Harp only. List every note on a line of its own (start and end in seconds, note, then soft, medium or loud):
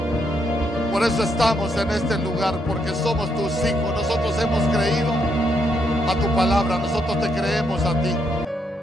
0.00 0.10 D#3 soft
0.11 0.42 D#3 medium
0.43 0.74 D#3 soft
0.75 1.05 D#3 medium
1.07 1.36 D#3 medium
1.37 1.69 D#3 medium
1.70 2.01 D#3 medium
2.02 2.31 D#3 medium
2.33 2.64 D#3 medium
2.65 2.97 D#3 medium
2.98 3.28 D#3 medium
3.29 3.60 D#3 medium
3.61 3.92 D#3 medium
3.93 4.24 D#3 medium
4.25 4.57 D#3 medium
4.58 4.89 D#3 medium
4.90 5.22 D#3 medium
5.23 5.55 D#3 medium
5.56 5.86 D#3 medium
5.87 6.17 D#3 medium
6.18 6.50 D#3 medium
6.51 6.80 D#3 medium
6.82 7.12 D#3 medium
7.13 7.44 D#3 medium
7.45 7.77 D#3 soft
7.79 8.10 D#3 medium
8.11 8.41 D#3 soft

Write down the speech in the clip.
Por eso estamos en este lugar, porque somos tus hijos. Nosotros hemos creído a tu palabra, nosotros te creemos a ti.